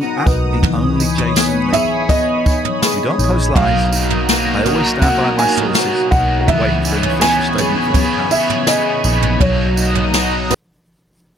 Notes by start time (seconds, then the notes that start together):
Already playing: B1 F#3 B3 D#4 F#4 A#4 F#5 A#5 D#6
0.25 B1 D#4 B4, kick, tambourine
0.62 C#2 E3 C#5 G#5 B5, kick, floor tom
0.99 D#4, tambourine
1.18 floor tom
1.36 B3, snare, tambourine
1.72 G#4 E5, floor tom, tambourine
2.09 B3 D#5, kick, floor tom, tambourine
2.45 D#4, kick, tambourine
2.65 floor tom
2.82 G#4, snare, tambourine
3.18 A#1 D#4, tambourine
3.55 B1 B2 F#3 A#3 D#4 F#4 A#4 F5 A#5, kick, floor tom
3.92 D#4, tambourine
4.10 floor tom
4.28 B2 F#3 A#3 D#4, snare, tambourine
4.65 F#4, floor tom, tambourine
5.00 B2 F#3 A#3 F#5, kick, floor tom, tambourine
5.05 A#3 D#4
5.39 D#4 G#5, tambourine
5.57 floor tom
5.75 F#4, snare, tambourine
6.11 B1 D#4 F#5, kick, tambourine
6.41 F#5
6.47 C#2 C#3 E3 C#5 E5 G#5 B5, kick, floor tom
6.51 B3
6.85 D#4, tambourine
7.03 floor tom
7.21 B3 G#5, snare, tambourine
7.58 G#4, floor tom, tambourine
7.93 C#3 E3 B3, kick, floor tom, tambourine
7.98 B3
8.31 E5, tambourine
8.50 floor tom
8.67 G#4 D#5, snare, tambourine
9.04 A#1 D#4, tambourine
9.22 floor tom
9.40 B1 B2 F#3 A#3 D#4 C#5 D#5 F#5 A#5 D#6, kick, floor tom
9.77 D#4, tambourine
9.95 floor tom
10.13 B2 F#3 D#4, snare, tambourine
10.50 F#4 B4, floor tom, tambourine